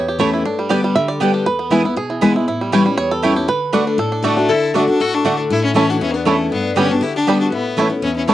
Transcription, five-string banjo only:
Already playing: C#5
0.08 G4
0.20 C#5
0.34 E4
0.46 D4
0.59 G3
0.70 D5
0.84 G3
0.96 E5
1.08 D5
1.21 D4
1.34 G4
1.46 B4
1.59 B3
1.71 E4
1.85 E4
1.97 G#4
2.10 E3
2.22 G#3
2.36 E4
2.48 E4
2.61 G3
2.73 B4
2.86 G3
2.98 C#5
3.11 A4
3.23 E4
3.36 G4
3.49 B4
3.73 D4
3.87 D4
3.99 A4
4.12 D4
4.24 A3
4.37 D4
4.75 A3 D4
5.25 A3 D4
5.76 A3 C#4 E4
6.27 A3 C#4 E4
6.78 G3 B3 D4
7.29 G3 B3 D4
7.79 A3 C#4 E4
8.29 A3 C#4

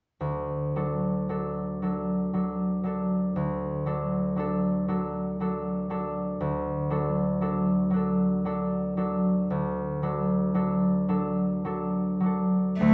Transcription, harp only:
0.21 D2
0.76 F#3 D4 A4
1.29 F#3 D4 A4
1.82 F#3 D4 A4
2.34 F#3 D4 A4
2.83 F#3 D4 A4
3.36 D2
3.86 F#3 D4 A4
4.36 F#3 D4 A4
4.88 F#3 D4 A4
5.40 F#3 D4 A4
5.90 F#3 D4 A4
6.41 D2
6.90 F#3 D4 A4
7.41 F#3 D4 A4
7.90 F#3 D4
7.96 A4
8.45 F#3 D4 A4
8.97 F#3 D4 A4
9.50 D2
10.02 F#3 D4 A4
10.54 F#3 D4 A4
11.09 F#3 D4 A4
11.65 F#3 D4 A4
12.20 F#3 D4
12.26 A4
12.81 D2

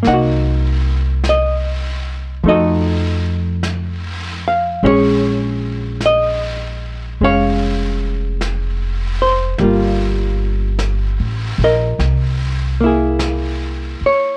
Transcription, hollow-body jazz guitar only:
0.03 A#3
0.08 D#4 D#5 F#5
0.14 F#4
1.29 D#5
2.44 F3 A3
2.48 D#4 F#4 A4 D#5
4.48 F5
4.84 G#3 C#4 D#4 C#5
4.88 G#4
6.06 D#5
7.21 G#3 C#4 C#5 F5
9.22 C5
9.60 G3 A#3 F4
11.64 A#4 D#5
12.81 A#3 E4
12.86 G#4
14.06 C#5

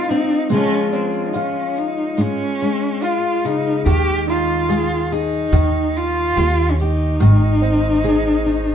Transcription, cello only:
Already playing: F4
0.09 D#4
0.52 C#4
0.93 C4
1.29 D#4
1.36 C#4
1.78 D#4
2.21 C#4
3.04 F4
3.46 D#4
3.88 G4
4.29 F4
5.12 D#4
5.97 F4
6.71 C#4
6.79 D#4

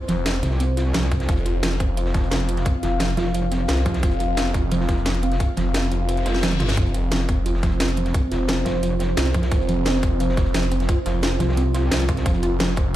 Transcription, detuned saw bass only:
0.09 F1
1.29 F1
2.83 F1
3.69 C2
4.03 F1
5.57 F1
5.92 F1
6.26 F1
6.60 G1
6.77 F1
8.32 F1
9.17 C2
9.52 F1
11.06 F1
12.26 F1

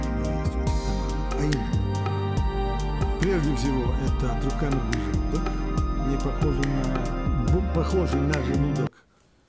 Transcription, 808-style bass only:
Already playing: A#1
0.46 C2
0.67 G1
1.73 G2
2.37 G1
3.01 G1
3.86 G1
4.07 F1
4.82 A1
5.14 F1
5.77 F1
6.41 D#1
7.26 F1
7.48 D2
8.54 D3

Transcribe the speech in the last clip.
они есть у этих доманов, а именно, прежде всего, это трехкамерный желудок, не похожий на, похожий на желудок